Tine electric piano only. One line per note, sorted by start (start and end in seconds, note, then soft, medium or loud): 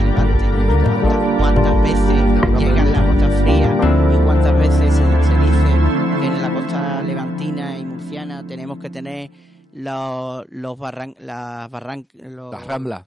0.00 1.02 G3 medium
0.00 1.03 A#3 medium
0.00 1.04 D4 medium
0.00 1.04 F4 medium
0.00 3.84 A4 medium
1.02 1.51 G3 medium
1.02 1.52 A#3 medium
1.02 1.52 D4 medium
1.02 1.52 F4 medium
1.02 1.53 A5 medium
1.56 1.89 G3 medium
1.56 1.89 A#3 medium
1.56 1.89 D4 medium
1.56 1.89 F4 medium
1.56 1.90 A5 medium
3.46 3.78 G3 medium
3.46 3.78 A#3 medium
3.46 3.78 D4 medium
3.46 3.79 F4 medium
3.46 3.79 G4 loud
3.79 8.06 F3 medium
3.79 8.07 C4 medium
3.79 8.07 D4 medium
3.85 8.09 E4 medium
3.85 8.10 A4 medium